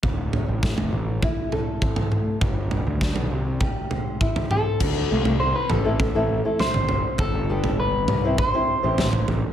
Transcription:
<<
  \new Staff \with { instrumentName = "Clean electric guitar" } { \time 4/4 \key a \minor \tempo 4 = 101 r1 | r2. r8 a'8~ | a'4 c''16 b'16 a'4. c''4 | a'4 b'4 c''4. r8 | }
  \new Staff \with { instrumentName = "Steel-string acoustic guitar" } { \time 4/4 \key a \minor d,8 a,8 a8 a,8 e'8 a'8 c'8 a8 | g,8 g8 d'8 c8 g'8 c''8 e'8 c'8 | r8 <a, d a f'>16 r4 <a c' e' a'>16 r16 <a c' e' a'>16 r16 <a c' e' a'>16 r4 | r8 <g b d' g'>16 r4 <c' e' g' c''>16 r16 <c' e' g' c''>16 r16 <c' e' g' c''>16 r4 | }
  \new Staff \with { instrumentName = "Picked electric bass" } { \clef bass \time 4/4 \key a \minor d,,8. a,,8 f,,16 a,,8 r2 | g,,8. d,8 b,,16 c,8 r2 | d,8 c,16 c,8 r16 a,,8. a,,8 r8 g,,8 r16 | g,,16 g,,4~ g,,16 c,8 r8. a,,8. a,,16 r16 | }
  \new DrumStaff \with { instrumentName = "Drums" } \drummode { \time 4/4 <bd tomfh>8 tomfh8 <bd sn>16 tomfh8. <bd tomfh>8 tomfh8 <bd toml>16 <tomfh toml>16 toml8 | <bd tomfh>8 tomfh8 <bd sn>16 tomfh8. <bd tomfh>8 tomfh8 <bd toml>16 <tomfh toml>16 toml8 | <cymc bd tomfh>8. tomfh16 r8 <tomfh toml>8 <bd tomfh>4 <sn tomfh>16 tomfh16 tomfh8 | <bd tomfh>8. tomfh16 r8 <tomfh toml>8 <bd tomfh>4 <sn tomfh>16 tomfh16 tomfh8 | }
>>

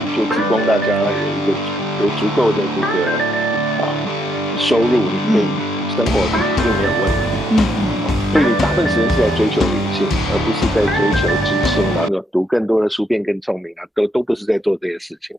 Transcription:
<<
  \new Staff \with { instrumentName = "Electric slide guitar" } { \time 4/4 \key g \major \tempo 4 = 119 r8 <b' d''>8 <b' d''>8 d''4 r4. | r4. a'8 c''16 d''16 d''4.~ | d''4. r2 r8 | r8 <fis' d''>8 <a' c''>8 d''4 r4. |
r8 <b' d''>8 <b' d''>8 d''4 r4. | r4. a'8 c''16 d''16 d''4. | }
  \new Staff \with { instrumentName = "Distorted electric guitar" } { \clef bass \time 4/4 \key g \major <g, d g>4 <g, d g>8 <d g>8 <g, d g>4 <g, d g>8 <d g>8 | <d, a, d>4 <d, a, d>8 <a, d>8 <d, a, d>4 <d, a, d>8 <a, d>8 | <g, d g>4 <g, d g>8 <d g>8 <g, d g>4 <g, d g>8 <d g>8 | <d, a, d>4 <d, a, d>8 <a, d>8 <d, a, d>4 <d, a, d>8 <a, d>8 |
<g, d g>4 <g, d g>8 <d g>8 <g, d g>4 <g, d g>8 <d g>8 | <d, a, d>4 <d, a, d>8 <a, d>8 <d, a, d>4 <d, a, d>8 <a, d>8 | }
  \new Staff \with { instrumentName = "Fingered electric bass" } { \clef bass \time 4/4 \key g \major r1 | r1 | r1 | d,,4 fis,,4 g,,4 a,,4 |
g,,4 d,8 e,8 e,4 g,4 | d,,4 fis,,4 g,,4 a,,4 | }
  \new DrumStaff \with { instrumentName = "Drums" } \drummode { \time 4/4 r4 r4 r4 r4 | r4 r4 r4 r4 | r4 r4 r4 r4 | <cymc bd>4 <hho bd sn>4 <hho bd>4 <hho bd sn>4 |
<hho bd>4 <hho bd sn>4 <hho bd>4 <hho bd sn>4 | <cymc bd>4 <hho bd sn>4 <hho bd>4 <hho bd sn>4 | }
>>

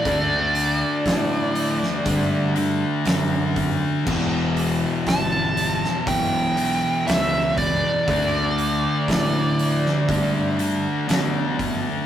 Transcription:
<<
  \new Staff \with { instrumentName = "Lead electric guitar" } { \time 4/4 \key d \mixolydian \tempo 4 = 60 d''2~ d''8 r4. | r4 a''4 g''4 e''8 d''8~ | d''2~ d''8 r4. | }
  \new Staff \with { instrumentName = "Distorted electric guitar" } { \clef bass \time 4/4 \key d \mixolydian <d a d'>2~ <d a d'>8 <d a d'>8 <d a d'>4 | <e, b, e>2~ <e, b, e>8 <e, b, e>8 <e, b, e>4 | <d a d'>2~ <d a d'>8 <d a d'>8 <d a d'>4 | }
  \new Staff \with { instrumentName = "Distorted electric guitar" } { \clef bass \time 4/4 \key d \mixolydian <d a d'>1 | <e, b, e>1 | <d a d'>1 | }
  \new Staff \with { instrumentName = "Overdriven electric guitar" } { \clef bass \time 4/4 \key d \mixolydian <d a d'>2 <d a d'>2 | <e, b, e>2 <e, b, e>2 | <d a d'>2 <d a d'>2 | }
  \new Staff \with { instrumentName = "Picked electric bass" } { \clef bass \time 4/4 \key d \mixolydian d,4 a,4 g,4 fis,4 | e,,4 g,,4 b,,4 cis,4 | d,4 a,4 g,4 b,4 | }
  \new DrumStaff \with { instrumentName = "Drums" } \drummode { \time 4/4 <hho bd>8 hho8 <hho bd sn>8 hho16 sn16 <hho bd>8 hho8 <hho sn>8 <hho bd>8 | <cymc bd>8 hho8 <hho bd sn>8 hho16 sn16 <hho bd>8 hho8 <hho sn>8 <hho bd>8 | <hho bd>8 hho8 <hho bd sn>8 hho16 sn16 <hho bd>8 hho8 <hho sn>8 <hho bd>8 | }
>>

